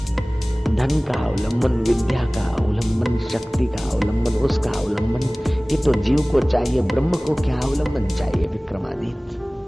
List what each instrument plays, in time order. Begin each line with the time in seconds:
0.07 sub bass A#1, closed hi-hat, shaker
0.18 kick, cross-stick
0.42 open hi-hat, shaker
0.66 kick
0.79 shaker
0.90 sub bass A#1, open hi-hat
1.14 sub bass A#2, kick, cross-stick
1.38 sub bass F1, open hi-hat
1.51 sub bass A#2, closed hi-hat
1.62 sub bass A#1, kick, shaker
1.86 sub bass G#1, open hi-hat, shaker
1.99 sub bass A#1, shaker
2.10 kick, cross-stick
2.34 open hi-hat, shaker
2.58 sub bass C#2, kick
2.82 sub bass A#1, open hi-hat, shaker
2.95 sub bass F2
3.06 kick, cross-stick
3.30 open hi-hat, shaker
3.43 closed hi-hat
3.54 sub bass A#1, kick, shaker
3.78 sub bass G#1, open hi-hat, shaker
3.91 sub bass A#1, shaker
4.02 kick, cross-stick
4.26 open hi-hat, shaker
4.50 sub bass A#1, kick
4.63 shaker
4.74 sub bass G#1, open hi-hat
4.98 kick, cross-stick
5.22 sub bass A#2, open hi-hat
5.35 closed hi-hat
5.46 sub bass A#1, kick, shaker
5.70 sub bass G#1, open hi-hat, shaker
5.83 sub bass A#1, shaker
5.94 kick, cross-stick
6.18 open hi-hat, shaker
6.42 sub bass C#2, kick
6.66 sub bass A#1, open hi-hat, shaker
6.79 sub bass F2
6.90 kick, cross-stick
7.14 open hi-hat, shaker
7.27 closed hi-hat
7.38 sub bass A#1, kick, shaker
7.62 sub bass G#1, open hi-hat, shaker
7.75 sub bass A#1, shaker
7.86 kick, cross-stick
8.10 open hi-hat, shaker
8.34 sub bass A#1, kick